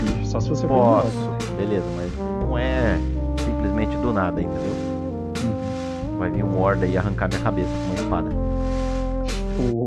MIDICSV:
0, 0, Header, 1, 6, 480
1, 0, Start_track
1, 0, Key_signature, -2, "major"
1, 0, Tempo, 996678
1, 1154, Time_signature, 4, 2, 24, 8
1, 1632, Tempo, 983607
1, 4731, End_track
2, 0, Start_track
2, 0, Title_t, "Grand piano"
2, 0, Program_c, 0, 0
2, 0, Control_c, 0, 64, 127
2, 0, Note_on_c, 0, 53, 44
2, 0, Note_on_c, 0, 55, 40
2, 0, Note_on_c, 0, 60, 41
2, 0, Note_on_c, 0, 65, 34
2, 0, Note_on_c, 0, 70, 43
2, 38, Note_off_c, 0, 55, 0
2, 38, Note_on_c, 0, 55, 37
2, 38, Note_on_c, 0, 58, 33
2, 46, Note_on_c, 0, 62, 35
2, 50, Note_on_c, 0, 67, 42
2, 1154, Note_off_c, 0, 53, 0
2, 1154, Note_off_c, 0, 55, 0
2, 1154, Note_off_c, 0, 60, 0
2, 1155, Note_off_c, 0, 65, 0
2, 1156, Note_off_c, 0, 58, 0
2, 1158, Note_off_c, 0, 70, 0
2, 1158, Note_on_c, 0, 51, 40
2, 1160, Note_off_c, 0, 62, 0
2, 1161, Control_c, 0, 64, 0
2, 1161, Note_on_c, 0, 55, 40
2, 1161, Note_on_c, 0, 60, 40
2, 1162, Note_off_c, 0, 67, 0
2, 1162, Note_on_c, 0, 65, 38
2, 1167, Note_on_c, 0, 70, 46
2, 1247, Control_c, 0, 64, 127
2, 2081, Note_off_c, 0, 51, 0
2, 2088, Note_on_c, 0, 51, 45
2, 2093, Note_off_c, 0, 55, 0
2, 2100, Note_on_c, 0, 55, 39
2, 2106, Note_off_c, 0, 60, 0
2, 2114, Note_on_c, 0, 60, 39
2, 2116, Note_off_c, 0, 65, 0
2, 2118, Note_off_c, 0, 70, 0
2, 2118, Control_c, 0, 64, 0
2, 2128, Note_on_c, 0, 65, 38
2, 2142, Note_on_c, 0, 69, 46
2, 2209, Control_c, 0, 64, 127
2, 3048, Note_on_c, 0, 53, 47
2, 3055, Note_off_c, 0, 55, 0
2, 3059, Note_off_c, 0, 51, 0
2, 3063, Note_on_c, 0, 55, 39
2, 3069, Note_off_c, 0, 60, 0
2, 3077, Control_c, 0, 64, 0
2, 3077, Note_on_c, 0, 60, 38
2, 3079, Note_off_c, 0, 65, 0
2, 3086, Note_off_c, 0, 69, 0
2, 3090, Note_on_c, 0, 65, 39
2, 3104, Note_on_c, 0, 69, 44
2, 3161, Control_c, 0, 64, 127
2, 3868, Note_on_c, 0, 57, 43
2, 3874, Note_on_c, 0, 74, 36
2, 3875, Note_off_c, 0, 69, 0
2, 3883, Note_on_c, 0, 69, 44
2, 4731, Note_off_c, 0, 53, 0
2, 4731, Note_off_c, 0, 55, 0
2, 4731, Note_off_c, 0, 57, 0
2, 4731, Note_off_c, 0, 60, 0
2, 4731, Note_off_c, 0, 65, 0
2, 4731, Note_off_c, 0, 69, 0
2, 4731, Note_off_c, 0, 74, 0
2, 4731, End_track
3, 0, Start_track
3, 0, Title_t, "Trombone"
3, 0, Program_c, 1, 57
3, 0, Note_on_c, 1, 62, 81
3, 124, Note_off_c, 1, 62, 0
3, 217, Note_on_c, 1, 60, 69
3, 542, Note_on_c, 1, 58, 64
3, 550, Note_off_c, 1, 60, 0
3, 687, Note_off_c, 1, 58, 0
3, 703, Note_on_c, 1, 53, 68
3, 993, Note_off_c, 1, 53, 0
3, 1039, Note_on_c, 1, 55, 69
3, 1184, Note_on_c, 1, 63, 75
3, 1192, Note_off_c, 1, 55, 0
3, 1491, Note_off_c, 1, 63, 0
3, 1522, Note_on_c, 1, 62, 83
3, 2133, Note_on_c, 1, 60, 68
3, 2140, Note_off_c, 1, 62, 0
3, 2471, Note_on_c, 1, 58, 64
3, 2478, Note_off_c, 1, 60, 0
3, 2622, Note_on_c, 1, 60, 78
3, 2629, Note_off_c, 1, 58, 0
3, 2947, Note_on_c, 1, 63, 68
3, 2954, Note_off_c, 1, 60, 0
3, 3087, Note_off_c, 1, 63, 0
3, 3096, Note_on_c, 1, 62, 73
3, 3387, Note_off_c, 1, 62, 0
3, 3558, Note_on_c, 1, 62, 67
3, 3883, Note_on_c, 1, 63, 70
3, 3890, Note_off_c, 1, 62, 0
3, 4046, Note_on_c, 1, 60, 75
3, 4053, Note_off_c, 1, 63, 0
3, 4523, Note_on_c, 1, 55, 68
3, 4530, Note_off_c, 1, 60, 0
3, 4731, Note_off_c, 1, 55, 0
3, 4731, End_track
4, 0, Start_track
4, 0, Title_t, "Upright bass"
4, 0, Program_c, 2, 32
4, 39, Note_on_c, 2, 32, 59
4, 184, Note_off_c, 2, 32, 0
4, 191, Note_on_c, 2, 34, 56
4, 978, Note_off_c, 2, 34, 0
4, 1003, Note_on_c, 2, 37, 51
4, 1146, Note_off_c, 2, 37, 0
4, 1160, Note_on_c, 2, 36, 67
4, 1938, Note_off_c, 2, 36, 0
4, 2112, Note_on_c, 2, 41, 65
4, 2895, Note_off_c, 2, 41, 0
4, 2915, Note_on_c, 2, 33, 47
4, 3060, Note_off_c, 2, 33, 0
4, 3071, Note_on_c, 2, 34, 65
4, 4011, Note_off_c, 2, 34, 0
4, 4032, Note_on_c, 2, 29, 67
4, 4652, Note_off_c, 2, 29, 0
4, 4672, Note_on_c, 2, 33, 59
4, 4731, Note_off_c, 2, 33, 0
4, 4731, End_track
5, 0, Start_track
5, 0, Title_t, "Muted upright bass strokes"
5, 1953, Note_on_c, 9, 29, 32
5, 2002, Note_off_c, 9, 29, 0
5, 4731, End_track
6, 0, Start_track
6, 0, Title_t, "Drums"
6, 30, Note_on_c, 9, 38, 23
6, 78, Note_off_c, 9, 38, 0
6, 190, Note_on_c, 9, 25, 28
6, 673, Note_off_c, 9, 25, 0
6, 673, Note_on_c, 9, 25, 33
6, 673, Note_on_c, 9, 38, 33
6, 673, Note_on_c, 9, 44, 41
6, 721, Note_off_c, 9, 38, 0
6, 721, Note_off_c, 9, 44, 0
6, 1153, Note_off_c, 9, 25, 0
6, 1153, Note_on_c, 9, 25, 23
6, 1626, Note_off_c, 9, 25, 0
6, 1626, Note_on_c, 9, 25, 26
6, 1626, Note_on_c, 9, 38, 35
6, 1626, Note_on_c, 9, 44, 49
6, 1674, Note_off_c, 9, 38, 0
6, 1674, Note_off_c, 9, 44, 0
6, 2103, Note_off_c, 9, 25, 0
6, 2103, Note_on_c, 9, 25, 27
6, 2590, Note_off_c, 9, 25, 0
6, 2590, Note_on_c, 9, 25, 29
6, 2590, Note_on_c, 9, 38, 33
6, 2590, Note_on_c, 9, 44, 39
6, 2638, Note_off_c, 9, 38, 0
6, 2638, Note_off_c, 9, 44, 0
6, 3071, Note_off_c, 9, 25, 0
6, 3071, Note_on_c, 9, 25, 26
6, 3546, Note_off_c, 9, 25, 0
6, 3546, Note_on_c, 9, 25, 28
6, 3546, Note_on_c, 9, 38, 37
6, 3546, Note_on_c, 9, 44, 36
6, 3595, Note_off_c, 9, 38, 0
6, 3595, Note_off_c, 9, 44, 0
6, 3864, Note_on_c, 9, 38, 26
6, 3913, Note_off_c, 9, 38, 0
6, 4024, Note_off_c, 9, 25, 0
6, 4024, Note_on_c, 9, 25, 35
6, 4508, Note_off_c, 9, 25, 0
6, 4508, Note_on_c, 9, 25, 27
6, 4508, Note_on_c, 9, 38, 33
6, 4508, Note_on_c, 9, 44, 43
6, 4557, Note_off_c, 9, 38, 0
6, 4557, Note_off_c, 9, 44, 0
6, 4731, Note_off_c, 9, 25, 0
6, 4731, End_track
0, 0, End_of_file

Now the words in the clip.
de bicho. Só se você for Posso, idiota, né? beleza, mas não é simplesmente do nada, entendeu? Uhum. Vai vir um Horda e arrancar minha cabeça com uma espada. O